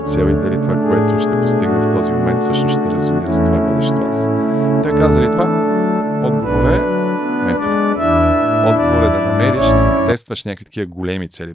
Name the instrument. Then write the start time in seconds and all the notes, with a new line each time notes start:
pipe organ
0.01 D2 D3 A3 D4
0.42 C#3
0.82 A2 G#4
1.22 B2
1.63 A2 F#4
2.03 B2
2.43 C#3
2.83 D3
3.23 E2 E3 A3 C#4 E4
3.63 C#3
4.04 A2
4.44 C#3
4.86 D2 D3 A3 D4 A4
5.26 E3
5.64 F#3
6.04 D3
6.43 B1 B2 D4 B4
6.82 F#3
7.20 B3
7.58 G#3 D5
7.98 E2 E3 D4 E4 E5
8.37 A2
8.77 E2 D5
9.15 G#2
9.55 A1 A2 C#4 E4 C#5
9.95 F#2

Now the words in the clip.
цел и дали това, което ще постигнем в този момент, всъщност ще резонира с това бъдещо аз. И той каза ли това? Отговорът е ментор. Отговор е да намериш, за да тестваш някакви такива големи цели.